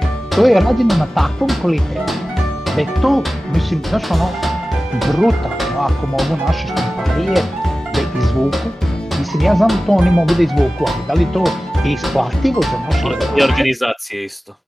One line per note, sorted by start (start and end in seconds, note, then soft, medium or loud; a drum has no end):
0.01 0.19 B2 loud
0.01 0.21 D3 loud
0.01 0.21 A3 medium
0.01 0.21 D4 medium
0.01 0.20 F#4 medium
0.01 0.18 A4 medium
0.01 0.32 D5 loud
0.01 kick loud
0.01 open hi-hat medium
0.20 0.30 D4 soft
0.20 0.31 F#4 soft
0.20 0.31 A4 medium
0.20 muted upright bass stroke medium
0.30 0.48 F#2 loud
0.30 0.50 A3 medium
0.30 0.50 D4 medium
0.30 0.50 F#4 medium
0.30 0.48 A4 medium
0.30 0.51 E5 medium
0.30 snare loud
0.30 open hi-hat medium
0.49 0.60 D4 soft
0.49 1.35 F4 medium
0.49 0.61 F#4 medium
0.49 0.60 A4 medium
0.49 1.37 D5 medium
0.49 muted upright bass stroke medium
0.60 0.77 G1 loud
0.60 0.79 G3 medium
0.60 0.83 G3 medium
0.60 0.83 B3 medium
0.60 0.80 D4 medium
0.60 0.83 D4 medium
0.60 0.79 G4 medium
0.60 0.77 B4 medium
0.60 kick loud
0.60 open hi-hat soft
0.79 0.89 D4 medium
0.79 0.90 G4 medium
0.79 0.89 B4 medium
0.79 muted upright bass stroke medium
0.89 1.06 G1 medium
0.89 1.08 G3 medium
0.89 1.09 D4 medium
0.89 1.08 G4 medium
0.89 1.06 B4 medium
0.89 snare loud
0.89 open hi-hat soft
1.07 1.17 D4 medium
1.07 1.18 G4 medium
1.07 1.18 B4 medium
1.07 muted upright bass stroke medium
1.18 1.36 B1 loud
1.18 1.37 G3 loud
1.18 1.38 D4 loud
1.18 1.37 G4 loud
1.18 1.36 B4 loud
1.18 kick loud
1.18 open hi-hat medium
1.37 1.47 G3 soft
1.37 1.48 B3 soft
1.37 1.48 D4 medium
1.37 1.47 D4 soft
1.37 1.48 G4 soft
1.37 1.48 B4 medium
1.47 1.65 C2 loud
1.47 1.67 G3 medium
1.47 1.67 D4 medium
1.47 1.67 G4 medium
1.47 1.65 B4 medium
1.47 snare loud
1.47 open hi-hat soft
1.66 1.77 D4 medium
1.66 1.78 G4 medium
1.66 1.77 B4 medium
1.66 muted upright bass stroke medium
1.77 1.95 D2 loud
1.77 1.96 D3 medium
1.77 1.97 A3 medium
1.77 1.97 D4 loud
1.77 1.96 F#4 loud
1.77 1.94 A4 loud
1.77 kick loud
1.77 open hi-hat soft
1.96 2.35 F#3 medium
1.96 2.35 A3 medium
1.96 2.35 D4 medium
1.96 2.06 D4 medium
1.96 2.07 F#4 medium
1.96 2.07 A4 medium
2.00 2.27 E5 loud
2.06 2.24 A2 medium
2.06 2.26 A3 medium
2.06 2.26 D4 medium
2.06 2.27 F#4 medium
2.06 2.25 A4 medium
2.06 snare loud
2.06 open hi-hat soft
2.26 2.36 D4 soft
2.26 2.36 F#4 soft
2.26 2.36 A4 medium
2.26 2.38 F#5 loud
2.26 muted upright bass stroke medium
2.36 2.53 B2 medium
2.36 2.55 D3 medium
2.36 2.56 A3 medium
2.36 2.56 D4 medium
2.36 2.56 F#4 loud
2.36 2.54 A4 loud
2.36 2.66 D5 loud
2.36 kick loud
2.36 open hi-hat medium
2.55 2.66 D4 soft
2.55 2.67 F#4 medium
2.55 2.66 A4 medium
2.55 muted upright bass stroke medium
2.66 2.83 F#2 loud
2.66 2.83 F#3 soft
2.66 2.85 A3 medium
2.66 2.83 A3 medium
2.66 2.84 D4 medium
2.66 2.86 D4 medium
2.66 2.85 F#4 medium
2.66 2.83 A4 medium
2.66 2.86 E5 medium
2.66 snare loud
2.66 open hi-hat medium
2.85 2.96 D4 soft
2.85 2.96 F#4 medium
2.85 3.70 F#4 medium
2.85 2.95 A4 medium
2.85 3.72 D5 loud
2.85 muted upright bass stroke medium
2.95 3.12 D2 loud
2.95 3.14 D3 medium
2.95 3.15 A3 medium
2.95 3.15 D4 medium
2.95 3.15 F#4 loud
2.95 3.13 A4 medium
2.95 kick loud
2.95 open hi-hat soft
3.14 3.24 D4 soft
3.14 3.25 F#4 medium
3.14 3.25 A4 medium
3.14 muted upright bass stroke medium
3.24 3.42 D2 medium
3.24 3.43 A3 medium
3.24 3.44 D4 medium
3.24 3.44 F#4 medium
3.24 3.42 A4 medium
3.24 snare loud
3.24 open hi-hat soft
3.43 3.61 F#3 medium
3.43 3.61 A3 soft
3.43 3.61 D4 medium
3.43 3.54 D4 soft
3.43 3.54 F#4 medium
3.43 3.54 A4 medium
3.43 muted upright bass stroke medium
3.53 3.71 F#2 medium
3.53 3.73 D3 loud
3.53 3.73 A3 medium
3.53 3.73 D4 loud
3.53 3.73 F#4 loud
3.53 3.71 A4 loud
3.53 kick loud
3.53 open hi-hat medium
3.72 3.83 D4 soft
3.72 3.84 F#4 medium
3.72 3.83 A4 medium
3.72 muted upright bass stroke medium
3.83 4.00 F#1 loud
3.83 4.02 A3 medium
3.83 4.03 D4 medium
3.83 4.01 F#4 medium
3.83 3.99 A4 medium
3.83 snare medium
4.01 4.12 D4 soft
4.01 4.13 F#4 soft
4.01 4.12 A4 medium
4.01 snare medium
4.12 4.30 G1 loud
4.12 4.31 G3 medium
4.12 4.35 G3 medium
4.12 4.35 B3 medium
4.12 4.32 D4 medium
4.12 4.35 D4 medium
4.12 4.31 G4 medium
4.12 4.30 B4 loud
4.12 kick loud
4.12 open hi-hat soft
4.12 crash medium
4.31 4.42 D4 soft
4.31 4.43 G4 medium
4.31 4.42 B4 medium
4.31 4.42 F5 medium
4.31 4.43 A5 medium
4.31 muted upright bass stroke medium
4.42 4.59 D2 medium
4.42 4.61 G3 medium
4.42 4.62 D4 medium
4.42 4.60 B4 medium
4.42 4.61 F5 medium
4.42 4.62 A5 loud
4.42 snare loud
4.61 4.71 D4 soft
4.61 4.72 G4 soft
4.61 4.71 B4 medium
4.61 4.71 F5 medium
4.61 4.72 A5 medium
4.61 muted upright bass stroke medium
4.71 4.88 E2 medium
4.71 4.90 G3 medium
4.71 4.91 D4 medium
4.71 4.91 G4 medium
4.71 4.90 B4 loud
4.71 4.89 B4 medium
4.71 4.91 G5 loud
4.71 kick loud
4.71 open hi-hat medium
4.90 4.99 G3 medium
4.90 5.00 B3 soft
4.90 5.00 D4 medium
4.90 5.01 G4 soft
4.90 5.01 B4 medium
4.90 5.01 G5 medium
4.90 muted upright bass stroke medium
4.94 5.00 D4 soft
5.00 5.17 G1 medium
5.00 5.19 G3 medium
5.00 5.20 D4 medium
5.00 5.20 G4 medium
5.00 5.19 B4 medium
5.00 5.18 B4 medium
5.00 5.20 G5 loud
5.00 snare loud
5.20 5.30 D4 soft
5.20 5.31 G4 medium
5.20 5.30 A4 medium
5.20 5.30 B4 medium
5.20 5.31 F5 medium
5.20 muted upright bass stroke medium
5.30 5.47 G#1 loud
5.30 5.76 F3 medium
5.30 5.49 G#3 medium
5.30 5.76 B3 soft
5.30 5.49 D4 medium
5.30 5.77 D4 medium
5.30 5.49 F4 medium
5.30 5.49 G#4 medium
5.30 5.48 B4 medium
5.30 5.50 F5 medium
5.30 kick loud
5.30 open hi-hat medium
5.49 5.59 D4 medium
5.49 5.60 F4 medium
5.49 5.59 G#4 loud
5.49 5.59 B4 medium
5.49 5.60 F5 loud
5.49 muted upright bass stroke medium
5.59 5.76 G#1 medium
5.59 5.78 G#3 medium
5.59 5.79 D4 medium
5.59 5.79 F4 medium
5.59 6.15 F4 loud
5.59 5.77 B4 medium
5.59 6.18 D5 loud
5.59 snare loud
5.59 open hi-hat medium
5.79 5.88 D4 soft
5.79 5.89 F4 soft
5.79 5.89 B4 medium
5.79 muted upright bass stroke medium
5.88 6.05 B1 medium
5.88 6.06 F3 medium
5.88 6.07 G#3 medium
5.88 6.06 B3 medium
5.88 6.08 D4 medium
5.88 6.06 D4 medium
5.88 6.08 F4 loud
5.88 6.07 B4 medium
5.88 kick loud
5.88 open hi-hat medium
6.08 6.18 D4 soft
6.08 6.19 F4 medium
6.08 6.18 B4 medium
6.08 muted upright bass stroke medium
6.18 6.35 G#1 loud
6.18 6.37 G#3 medium
6.18 6.37 D4 medium
6.18 6.37 F4 medium
6.18 6.36 B4 medium
6.18 snare loud
6.18 open hi-hat medium
6.37 6.47 D4 soft
6.37 6.48 F4 medium
6.37 6.47 B4 medium
6.37 6.47 G#5 loud
6.37 muted upright bass stroke medium
6.47 6.64 D2 loud
6.47 6.66 D3 medium
6.47 6.67 A3 medium
6.47 6.67 D4 medium
6.47 6.67 F#4 medium
6.47 6.65 A4 medium
6.47 6.66 C5 medium
6.47 6.67 G#5 medium
6.47 kick loud
6.47 open hi-hat soft
6.66 7.23 F#3 medium
6.66 7.24 A3 medium
6.66 7.24 D4 medium
6.66 6.77 D4 soft
6.66 6.77 F#4 medium
6.66 6.77 A4 medium
6.66 6.78 F#5 medium
6.66 muted upright bass stroke medium
6.76 6.94 A2 medium
6.76 6.95 A3 medium
6.76 6.96 D4 medium
6.76 6.96 A4 medium
6.76 6.97 F#5 medium
6.76 snare loud
6.76 open hi-hat soft
6.95 7.04 D4 soft
6.95 7.05 F#4 medium
6.95 7.06 A4 medium
6.95 7.06 C5 medium
6.95 7.07 E5 loud
6.95 muted upright bass stroke medium
7.04 7.23 B2 medium
7.04 7.24 D3 medium
7.04 7.24 A3 medium
7.04 7.25 D4 loud
7.04 7.24 F#4 medium
7.04 7.23 A4 medium
7.04 kick loud
7.04 open hi-hat medium
7.09 7.25 C5 medium
7.09 7.26 E5 loud
7.24 7.34 F#3 medium
7.24 7.34 A3 soft
7.24 7.35 D4 medium
7.24 7.34 D4 soft
7.24 7.34 F#4 soft
7.24 7.35 A4 medium
7.24 7.36 A4 loud
7.24 7.36 F#5 loud
7.24 muted upright bass stroke medium
7.33 7.52 F#2 medium
7.33 7.53 A3 medium
7.33 7.54 D4 medium
7.33 7.54 F#4 medium
7.33 7.52 A4 medium
7.33 snare loud
7.53 7.63 D4 soft
7.53 7.64 F#4 medium
7.53 7.64 A4 medium
7.53 7.84 A5 loud
7.53 muted upright bass stroke medium
7.63 7.81 D2 loud
7.63 7.83 D3 medium
7.63 7.83 A3 medium
7.63 7.83 D4 medium
7.63 7.83 F#4 medium
7.63 7.81 A4 medium
7.63 kick loud
7.63 open hi-hat medium
7.82 7.92 D4 medium
7.82 7.94 F#4 medium
7.82 7.93 A4 medium
7.82 7.95 F5 loud
7.82 muted upright bass stroke medium
7.93 8.10 D2 medium
7.93 8.12 A3 medium
7.93 8.13 D4 medium
7.93 8.12 F#4 medium
7.93 8.10 A4 medium
7.93 8.13 D5 medium
7.93 snare loud
7.93 open hi-hat medium
8.12 8.50 F#3 medium
8.12 8.50 A3 soft
8.12 8.51 D4 medium
8.12 8.22 D4 soft
8.12 8.23 F#4 medium
8.12 8.23 A4 medium
8.12 8.71 D5 loud
8.22 8.40 F#2 medium
8.22 8.42 D3 medium
8.22 8.42 A3 medium
8.22 8.42 D4 medium
8.22 8.42 F#4 medium
8.22 8.40 A4 medium
8.22 kick loud
8.22 open hi-hat medium
8.41 8.51 D4 soft
8.41 8.52 F#4 soft
8.41 8.52 A4 medium
8.41 muted upright bass stroke medium
8.51 8.69 D2 medium
8.51 8.71 A3 medium
8.51 8.71 D4 medium
8.51 8.70 F#4 medium
8.51 8.69 A4 medium
8.51 snare loud
8.51 open hi-hat medium
8.70 8.82 D4 medium
8.70 8.82 F#4 medium
8.70 8.81 A4 medium
8.70 muted upright bass stroke medium
8.81 8.98 A1 loud
8.81 9.00 A2 loud
8.81 9.00 E3 loud
8.81 9.03 E3 medium
8.81 9.01 A3 loud
8.81 9.04 A3 medium
8.81 9.00 C#4 medium
8.81 9.04 C#4 medium
8.81 8.99 E4 loud
8.81 8.98 A4 loud
8.81 kick loud
8.81 open hi-hat medium
8.99 9.08 A3 medium
8.99 9.10 C#4 medium
8.99 9.11 E4 medium
8.99 9.10 A4 medium
8.99 muted upright bass stroke medium
9.09 9.28 E2 medium
9.09 9.29 A3 medium
9.09 9.29 E4 medium
9.09 9.28 A4 medium
9.09 snare loud
9.09 open hi-hat soft
9.29 9.40 A3 soft
9.29 9.41 C#4 soft
9.29 9.40 E4 soft
9.29 9.40 A4 medium
9.29 9.41 B5 medium
9.29 muted upright bass stroke medium
9.40 9.57 F#2 loud
9.40 9.59 A2 medium
9.40 9.59 E3 medium
9.40 9.60 A3 medium
9.40 9.59 C#4 loud
9.40 9.58 E4 medium
9.40 9.57 A4 loud
9.40 9.70 A5 loud
9.40 kick loud
9.40 open hi-hat soft
9.58 9.68 A3 soft
9.58 9.69 C#4 soft
9.58 9.69 E4 medium
9.58 9.69 A4 medium
9.58 muted upright bass stroke medium
9.69 9.86 F#1 loud
9.69 9.88 A3 medium
9.69 9.88 C#4 medium
9.69 9.87 E4 medium
9.69 9.86 A4 medium
9.69 10.00 B5 medium
9.69 snare loud
9.69 open hi-hat soft
9.87 9.98 A3 soft
9.87 9.99 C#4 medium
9.87 9.99 E4 soft
9.87 9.98 A4 medium
9.87 muted upright bass stroke medium
9.98 10.15 G1 loud
9.98 10.17 G3 medium
9.98 11.12 G3 medium
9.98 11.12 B3 medium
9.98 10.18 D4 medium
9.98 11.12 D4 medium
9.98 10.18 G4 loud
9.98 10.16 B4 loud
9.98 10.18 G5 loud
9.98 kick loud
9.98 open hi-hat soft
10.17 10.28 D4 medium
10.17 10.29 G4 medium
10.17 10.28 B4 medium
10.17 muted upright bass stroke medium
10.28 10.45 G1 medium
10.28 10.47 G3 medium
10.28 10.47 D4 medium
10.28 10.47 G4 medium
10.28 10.45 B4 medium
10.28 snare loud
10.46 10.56 D4 soft
10.46 10.57 G4 soft
10.46 10.57 B4 medium
10.46 10.58 F#5 medium
10.46 muted upright bass stroke medium
10.56 10.74 B1 loud
10.56 10.76 G3 medium
10.56 10.76 D4 medium
10.56 10.76 G4 loud
10.56 10.74 B4 loud
10.56 10.77 G5 medium
10.56 kick loud
10.56 open hi-hat medium
10.75 10.85 D4 soft
10.75 10.87 G4 soft
10.75 10.86 B4 medium
10.75 10.87 A5 medium
10.75 muted upright bass stroke medium
10.85 11.03 G1 loud
10.85 11.05 G3 medium
10.85 11.06 D4 medium
10.85 11.05 G4 medium
10.85 11.03 B4 medium
10.85 10.87 A#5 medium
10.85 snare loud
10.85 open hi-hat medium
10.89 11.35 B5 loud
11.04 11.14 D4 soft
11.04 11.16 G4 medium
11.04 11.15 B4 medium
11.14 11.33 D2 loud
11.14 11.34 D3 medium
11.14 11.62 F#3 medium
11.14 11.34 A3 medium
11.14 11.62 A3 medium
11.14 11.35 D4 medium
11.14 11.62 D4 medium
11.14 11.34 F#4 medium
11.14 11.32 A4 medium
11.14 kick loud
11.14 open hi-hat soft
11.33 11.44 D4 soft
11.33 11.45 F#4 medium
11.33 11.44 A4 medium
11.33 muted upright bass stroke medium
11.38 11.46 A5 medium
11.44 11.62 A2 medium
11.44 11.63 A3 medium
11.44 11.64 D4 medium
11.44 snare loud
11.44 open hi-hat soft
11.48 11.65 B5 loud
11.63 11.73 D4 soft
11.63 11.75 F#4 medium
11.63 11.74 A4 medium
11.63 11.76 A5 medium
11.63 muted upright bass stroke medium
11.73 11.91 G1 medium
11.73 11.93 G3 medium
11.73 12.20 G3 medium
11.73 12.20 B3 medium
11.73 11.93 D4 medium
11.73 12.21 D4 medium
11.73 11.93 G4 medium
11.73 11.91 B4 medium
11.73 kick loud
11.73 open hi-hat medium
11.77 12.04 G5 loud
11.93 12.03 D4 soft
11.93 12.04 G4 medium
11.93 12.03 B4 medium
11.93 muted upright bass stroke medium
12.03 12.20 G#1 medium
12.03 12.22 G3 medium
12.03 12.23 D4 medium
12.03 12.22 G4 medium
12.03 12.20 B4 medium
12.03 snare loud
12.03 open hi-hat soft
12.22 12.34 D4 medium
12.22 12.33 G4 medium
12.22 12.32 B4 medium
12.22 muted upright bass stroke medium
12.32 12.49 A1 loud
12.32 12.52 A2 medium
12.32 12.54 E3 medium
12.32 12.52 E3 loud
12.32 12.55 A3 medium
12.32 12.52 A3 loud
12.32 12.55 C#4 medium
12.32 12.52 C#4 loud
12.32 12.51 E4 loud
12.32 12.50 A4 loud
12.32 kick loud
12.32 open hi-hat soft
12.51 12.60 A3 medium
12.51 12.62 C#4 medium
12.51 12.62 E4 medium
12.51 12.62 A4 medium
12.51 12.63 C6 loud
12.51 muted upright bass stroke medium
12.61 12.78 A1 medium
12.61 12.81 A3 medium
12.61 12.80 C#4 medium
12.61 12.79 E4 medium
12.61 12.78 A4 medium
12.61 12.82 A5 loud
12.61 snare loud
12.61 open hi-hat soft
12.79 12.90 A3 soft
12.79 12.90 C#4 soft
12.79 12.91 E4 medium
12.79 12.91 A4 soft
12.79 12.92 G5 medium
12.79 muted upright bass stroke medium
12.90 13.08 C#2 loud
12.90 13.10 A2 loud
12.90 13.10 E3 medium
12.90 13.10 A3 loud
12.90 13.10 C#4 medium
12.90 13.09 E4 loud
12.90 13.08 A4 loud
12.90 kick loud
12.90 snare medium
12.94 13.11 F5 loud
13.09 13.19 A3 soft
13.09 13.20 C#4 medium
13.09 13.21 E4 medium
13.09 13.20 A4 medium
13.09 13.21 C5 loud
13.09 muted upright bass stroke medium
13.20 13.37 C#2 loud
13.20 13.39 A3 medium
13.20 13.40 C#4 medium
13.20 13.39 E4 medium
13.20 13.40 A4 loud
13.20 13.37 A4 medium
13.20 snare loud
13.39 13.49 A3 soft
13.39 13.50 C#4 medium
13.39 13.50 C#4 soft
13.39 13.50 E4 medium
13.39 13.49 A4 medium
13.39 13.51 A4 loud
13.39 muted upright bass stroke medium
13.39 snare medium
13.49 13.64 D2 loud
13.49 13.64 D3 medium
13.49 13.64 A3 medium
13.49 13.64 D4 medium
13.49 13.64 F#4 medium
13.49 13.64 A4 medium
13.49 13.64 D5 medium
13.49 13.61 D5 medium
13.49 13.61 F#5 medium
13.49 13.61 A5 loud
13.49 kick loud
13.49 open hi-hat medium